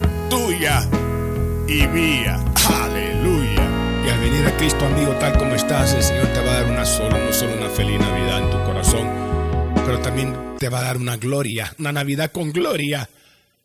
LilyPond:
<<
  \new Staff \with { instrumentName = "Alto saxophone" } { \time 4/4 \key e \lydian \tempo 4 = 68 gis'4 r2 gis'8. ais'16~ | ais'4. dis''4 cis''4 dis''8 | cis''8 b'2 r4. | }
  \new Staff \with { instrumentName = "Grand piano" } { \time 4/4 \key e \lydian <gis b e' gis'>4 <gis b e' gis'>4 <gis b e' gis'>4 <gis b e' gis'>4 | <ais cis' e' gis'>4 <ais cis' e' fis'>4 <ais cis' e' gis'>4 <ais cis' e' fis'>4 | <b dis' fis' gis'>4 <b dis' fis' b'>4 <b dis' fis' gis'>4 <b dis' fis' gis'>4 | }
  \new Staff \with { instrumentName = "Grand piano" } { \clef bass \time 4/4 \key e \lydian e4 r2. | ais,4. r2 r8 | gis,4. r2 r8 | }
  \new Staff \with { instrumentName = "String section" } { \time 4/4 \key e \lydian r1 | <cis ais gis'>1 | <gis b fis'>1 | }
  \new Staff \with { instrumentName = "Fingered electric bass" } { \clef bass \time 4/4 \key e \lydian e,8. e,,8. e,,4 b,,4 gis,,8 | ais,,8. ais,,8. e,,4 e,8 ais,,4 | gis,,8. gis,,8. fis,,4 dis,4 ais,,8 | }
  \new DrumStaff \with { instrumentName = "Drums" } \drummode { \time 4/4 tomfh8. tomfh16 sn8 tomfh8 <bd tomfh>8. tomfh16 sn4 | <bd tomfh>8. tomfh16 sn8 tomfh8 <bd tomfh>8. tomfh16 sn4 | tomfh4 sn8 tomfh8 <bd tomfh>8. tomfh16 sn4 | }
>>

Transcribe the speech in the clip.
tuya y mía. Aleluya. Y al venir a Cristo, amigo, tal como estás, el Señor te va a dar una no solo una feliz Navidad en tu corazón, pero también te va a dar una gloria, una Navidad con gloria,